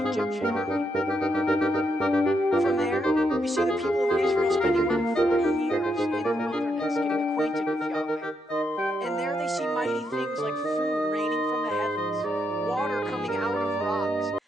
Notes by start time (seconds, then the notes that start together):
Already playing: C4 F5
0.03 G#2 G#4
0.16 G#2 G#3 F4 G#4
0.41 G2 A#3 A#4 G5
0.54 G2 G4 A#4
0.67 G2 D4 D#4 A#4
0.94 G2 D#4 A#4
1.07 G2 G4 A#4
1.21 G2 D#4 A#4
1.34 G2 G4 A#4
1.47 G2 A#4
1.61 G2 G4 A#4
1.74 G2 D#4 A#4
2.00 G2 D4 G4 A#4
2.13 G2 G4
2.26 G2 D4 G4
2.52 G2 F4 G4 A#4
2.65 G2 G4
2.78 G2 D4 G4
2.91 G2 G4
3.04 D#2 D#4 G4 C5
3.16 D#2 G4
3.30 D#2 C4 D#4 G4
3.57 F2 F4 G#4 C5 F5
3.69 F2 G#4
3.83 F2 F4 G#4
4.09 F2 G4 G#4 C5
4.23 F2 G#4
4.36 F2 F4 G#4
4.49 F2 G#4
4.60 D2 F4 A#4
4.76 D2 F4 A#4
4.89 D2 A#3 D4 A#4
5.16 D#2 F4 A#4 D#5 G5
5.30 D#2 A#4
5.43 D#2 D#4 G4 A#4
5.70 G#2 F4 C5 D#5 G#5
5.83 G#2 C5
5.97 G#2 D#4 G#4 C5
6.12 G#2 C5
6.24 A#2 A#3 A#4 D5
6.39 A#2 A#4
6.52 A#2 D4 G#4 A#4
6.79 D#3 D4 A#4 D#5 G5
6.95 D#3 A#4
7.09 D#3 G4 A#4
7.38 D#3 D#4 A#4 D#5
7.52 D#3 A#4
7.66 D#3 G4 A#4
7.79 D#3 A#4
7.94 D#3 A#4 D#5
8.08 D#3 A#4
8.22 D#3 G4 A#4
8.49 D#3 D#4 D#5 C6
8.78 G3 G4 G5
9.05 F3 F4 F5 A#5
9.32 G#5
9.58 D#3 D#4 D#5 A#5
9.85 A#2 A#3 A#4
10.11 C3 C4 C5 D#6
10.38 D3 D4 D5
10.64 D#3 D#4 D#5
11.18 C6
11.70 G#2 G#3 C5
11.97 F3 D#5
12.24 G#2 G#3 D5 A#5
12.52 F3
12.76 G#2 G#3 C5 G#5
13.03 F3 G#4
13.28 G2 G3 A#4 A#5
13.54 A#3 D5
13.80 G2 G3 D#5
14.08 A#3
14.33 G2 G3 C6